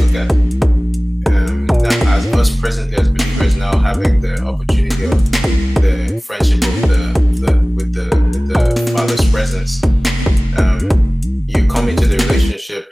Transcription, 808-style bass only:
0.00 0.28 A#1 loud
0.30 0.53 A#1 loud
0.51 0.61 C2 loud
0.62 1.24 A#1 loud
1.26 1.49 A#1 loud
1.48 1.68 C#2 loud
1.69 2.00 A#2 loud
2.01 2.24 A#1 loud
2.23 2.33 A#2 loud
2.33 2.95 F1 loud
2.98 3.39 F1 loud
3.40 3.71 F1 loud
3.73 3.96 F1 loud
3.94 4.04 G#2 loud
4.05 4.38 F1 loud
4.37 4.54 C2 loud
4.53 4.68 F1 loud
4.69 5.03 F1 loud
5.01 5.11 F2 loud
5.12 5.43 F1 loud
5.44 5.75 C2 loud
5.76 6.10 A#1 loud
6.08 6.18 A#2 loud
6.40 6.74 A#1 loud
6.73 6.83 A#2 loud
6.83 7.14 A#1 loud
7.15 7.38 A#1 loud
7.37 7.47 C2 loud
7.48 8.09 A#1 loud
8.12 8.35 A#1 loud
8.33 8.54 C#2 loud
8.55 9.16 A#2 loud
9.19 9.81 F1 loud
9.83 10.24 F1 loud
10.26 10.57 F1 loud
10.58 10.81 F1 loud
10.80 10.90 G#2 loud
10.90 11.24 F1 loud
11.23 11.40 C2 loud
11.39 11.54 F1 loud
11.55 11.88 F1 loud
11.87 11.97 F2 loud
11.98 12.28 F1 loud
12.30 12.54 C2 loud

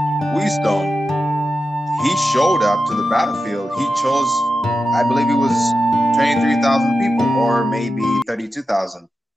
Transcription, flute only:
0.00 0.12 A5 medium
0.12 0.21 A5 soft
0.19 1.11 G5 medium
1.09 2.00 A5 medium
1.98 2.90 C6 medium
2.89 3.42 D6 medium
3.70 3.76 D6 medium
3.74 4.65 C6 medium
4.63 4.84 A#5 medium
4.85 5.48 A#5 medium
5.47 6.35 A5 medium
6.33 7.19 G5 medium
7.18 7.77 A#5 medium
8.00 8.22 C6 loud

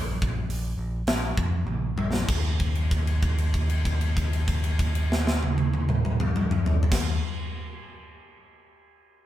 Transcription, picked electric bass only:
0.00 0.15 A#1 medium
0.22 0.44 A#1 medium
0.49 0.72 A#1 medium
0.78 1.01 A#1 medium
1.07 1.30 A#1 medium
1.37 1.60 F2 medium
1.66 1.90 A#1 medium
1.96 2.21 A#1 medium
2.28 6.80 D#2 medium
6.91 7.18 D#2 medium

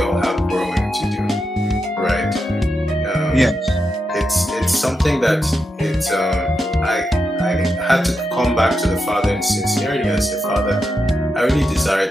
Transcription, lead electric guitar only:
0.00 0.58 C5 medium
0.50 1.02 G#5 loud
1.04 1.30 G#5 loud
1.31 1.84 F#5 medium
1.84 2.38 F5 loud
2.36 2.89 C#5 medium
2.90 4.70 D#5 medium
5.81 6.07 C#5 medium
6.06 6.58 F5 medium
6.59 6.84 F5 medium
6.86 7.13 F5 medium
7.12 7.93 D#5 loud
7.93 8.17 C#5 medium
8.18 8.94 D#5 medium
8.99 9.74 F#5 loud
9.78 10.05 F5 loud
10.04 11.94 D#5 medium

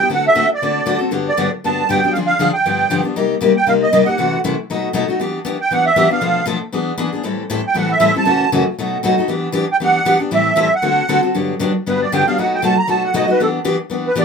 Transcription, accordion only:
0.14 0.25 F#5 medium
0.27 0.50 E5 medium
0.54 1.00 D5 medium
1.29 1.51 D5 medium
1.66 1.91 A5 medium
1.90 2.13 G5 medium
2.12 2.19 F5 medium
2.27 2.51 F5 medium
2.54 3.01 G5 medium
3.57 3.68 G5 loud
3.68 3.74 F5 medium
3.82 4.08 D#5 medium
4.06 4.41 F#5 medium
5.61 5.72 G5 loud
5.73 5.85 F#5 medium
5.86 6.10 E5 medium
6.12 6.46 F5 medium
7.67 7.77 G5 medium
7.78 7.91 F#5 medium
7.91 8.15 E5 medium
8.17 8.51 A5 medium
9.72 9.77 G5 loud
9.84 10.20 F#5 medium
10.35 10.60 E5 medium
10.61 10.74 E5 medium
10.75 11.21 F#5 medium
11.88 12.01 B4 medium
12.02 12.12 D5 medium
12.14 12.27 G5 medium
12.27 12.38 F5 medium
12.39 12.52 F#5 medium
12.55 12.64 G5 medium
12.65 12.78 A5 medium
12.78 12.89 A#5 loud
12.90 13.03 A5 medium
13.05 13.15 F#5 medium
13.16 13.29 D#5 medium
13.31 13.41 B4 medium
13.41 13.49 A4 medium
14.08 14.18 B4 medium
14.19 14.24 D5 medium

